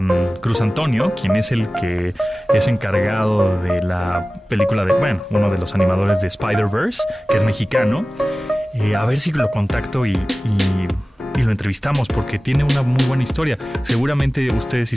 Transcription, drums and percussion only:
9.70 kick
10.15 kick
10.29 snare
10.59 snare
10.90 kick
11.35 kick, cross-stick
11.95 snare
12.10 kick
12.55 kick
12.69 snare
12.99 snare
13.30 kick
13.75 kick, cross-stick
13.89 snare
14.20 kick
14.50 kick

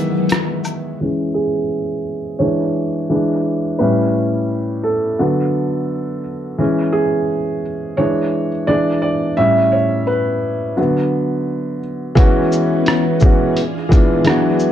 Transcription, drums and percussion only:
0.29 cross-stick, closed hi-hat, shaker
0.64 high woodblock, shaker
12.17 kick, closed hi-hat
12.52 shaker
12.86 cross-stick, closed hi-hat
13.20 kick, shaker
13.57 closed hi-hat
13.92 kick, closed hi-hat, shaker
14.25 cross-stick, closed hi-hat
14.59 shaker

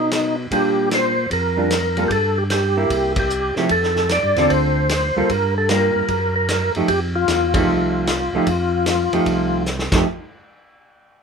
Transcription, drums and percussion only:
0.11 snare, hi-hat pedal, ride
0.51 kick, ride
0.91 snare, hi-hat pedal, ride
1.31 kick, ride
1.71 snare, hi-hat pedal, ride
1.97 ride
2.10 kick, ride
2.50 snare, hi-hat pedal, ride
2.90 kick, ride
3.16 kick, ride
3.30 hi-hat pedal
3.56 snare
3.69 kick, ride
3.83 snare
3.96 snare
4.09 snare, hi-hat pedal, ride
4.36 snare, ride
4.50 kick, ride
4.89 snare, hi-hat pedal, ride
5.29 kick, ride
5.69 snare, hi-hat pedal, ride
6.08 kick, ride
6.49 snare, hi-hat pedal, ride
6.75 ride
6.88 kick, ride
7.28 snare, hi-hat pedal, ride
7.54 kick, ride
8.07 snare, hi-hat pedal, ride
8.47 kick, ride
8.86 snare, hi-hat pedal, ride
9.13 ride
9.26 kick, ride
9.66 snare, hi-hat pedal
9.79 snare
9.92 kick, snare, crash

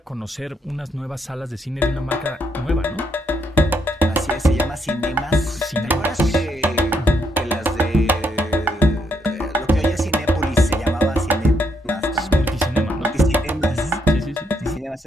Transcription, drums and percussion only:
1.82 cowbell, djembe bass
1.97 djembe tone
2.11 cowbell, djembe slap
2.26 cowbell
2.41 djembe tone
2.55 djembe slap
2.69 djembe bass
2.84 cowbell, djembe tone
2.99 djembe slap
3.14 cowbell
3.29 cowbell, djembe tone
3.43 djembe slap
3.57 bombo low, cowbell, high conga, djembe tone, low conga, djembe bass
3.72 djembe slap, djembe tone
3.87 cowbell
4.01 cowbell, djembe tone, high conga
4.16 djembe slap, djembe tone
4.29 bombo rim, cowbell, djembe slap
4.45 bombo low, high conga, djembe tone, djembe bass, low conga
4.60 cowbell, djembe slap, djembe tone
4.74 bombo rim
4.89 cowbell, high conga
5.03 cowbell, djembe tone
5.17 bombo rim, djembe slap, high conga
5.32 bombo low, cowbell, high conga, djembe bass, low conga
5.47 djembe tone
5.61 cowbell
5.76 cowbell, high conga
5.90 djembe slap, djembe tone
6.04 bombo rim, cowbell, djembe slap
6.19 bombo low, djembe slap, high conga, djembe bass, low conga
6.34 cowbell, djembe tone, high conga
6.48 bombo rim
6.63 cowbell, djembe slap, high conga
6.78 cowbell, djembe slap, djembe tone
6.92 bombo rim, djembe slap, high conga
7.07 bombo low, cowbell, djembe tone, high conga, djembe bass, low conga
7.22 djembe tone
7.36 cowbell, djembe slap
7.51 cowbell, djembe slap, high conga
7.66 djembe slap, djembe tone
7.80 bombo rim, cowbell, djembe slap, djembe tone
7.94 bombo low, high conga, low conga, djembe bass
8.09 cowbell, djembe slap, high conga
8.24 djembe slap
8.38 cowbell, djembe slap, high conga
8.53 cowbell, djembe tone
8.67 bombo rim, djembe slap, high conga
8.81 bombo low, cowbell, high conga, djembe bass, low conga
8.97 djembe tone
9.11 cowbell, high conga
9.26 cowbell, high conga
9.40 bombo rim, djembe slap, djembe tone, high conga
9.55 bombo rim, cowbell, djembe slap, high conga
9.69 bombo low, djembe slap, djembe tone, high conga, djembe bass, low conga
9.84 cowbell, djembe tone, high conga
9.99 djembe tone
10.13 bombo rim, cowbell, djembe slap, high conga
10.28 cowbell, djembe tone
10.43 bombo rim, djembe slap, djembe tone
10.57 bombo low, cowbell, high conga, djembe tone, low conga, djembe bass
10.72 djembe slap, djembe tone
10.87 cowbell, djembe tone
11.01 cowbell, high conga, djembe tone
11.16 djembe tone
11.30 bombo rim, cowbell, djembe slap
11.45 bombo low, high conga, low conga, djembe bass
11.59 cowbell, high conga, djembe tone
11.89 cowbell, high conga
12.03 cowbell, djembe tone
12.18 bombo rim, djembe slap, high conga
12.32 bombo low, cowbell, high conga, djembe tone, low conga, djembe bass
12.47 djembe slap, djembe tone
12.61 cowbell, djembe slap
12.76 cowbell, high conga, djembe tone
12.90 djembe tone
13.05 bombo rim, cowbell, djembe slap
13.19 bombo low, high conga, djembe tone, low conga, djembe bass
13.34 cowbell, djembe slap, high conga, djembe tone
13.48 bombo rim, djembe slap
13.63 cowbell, high conga, djembe tone
13.78 cowbell, djembe tone
13.92 bombo rim, djembe slap, high conga
14.07 bombo low, cowbell, high conga, low conga, djembe bass
14.22 djembe tone
14.36 cowbell
14.51 cowbell, high conga
14.66 djembe tone

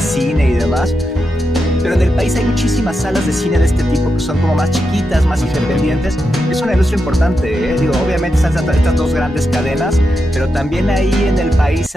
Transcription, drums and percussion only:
0.20 shaker
0.36 kick
0.60 shaker
0.76 shaker
1.00 shaker
1.39 shaker
1.55 snare, shaker
1.80 shaker
1.95 kick
2.20 shaker
2.35 shaker
2.60 shaker
2.76 shaker
3.00 shaker
3.15 snare, shaker
3.39 shaker
3.55 kick
3.79 shaker
3.95 shaker
4.19 shaker
4.59 shaker
4.74 snare, shaker
4.99 shaker
5.14 kick, shaker
5.38 shaker
5.54 shaker
5.78 shaker
6.18 shaker
6.34 snare, shaker
6.58 shaker
6.74 kick
6.97 shaker
7.13 kick, shaker
7.37 shaker
7.77 shaker
7.93 snare, shaker
8.17 shaker
8.33 kick
8.57 shaker
8.73 kick, shaker
8.97 shaker
9.37 shaker
9.53 snare, shaker
9.77 shaker
9.93 kick
10.16 shaker
10.33 shaker
10.56 shaker
10.96 shaker
11.12 snare, shaker
11.37 shaker
11.52 kick, shaker
11.76 shaker

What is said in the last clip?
cine y demás. Pero en el país hay muchísimas salas de cine de este tipo que son como más chiquitas, más, independientes. Es una industria importante, ¿eh? Digo, obviamente están estas dos grandes cadenas, pero también ahí en el país